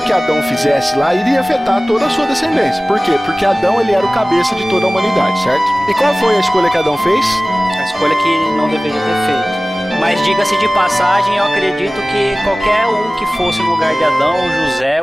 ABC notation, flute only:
X:1
M:3/4
L:1/8
Q:1/4=61
K:G
V:1 name="Flute"
^d2 f2 g2- | g4- g z | f2 e2 d2 | [K:Clyd] c2 d4 |
e3 z c2 |]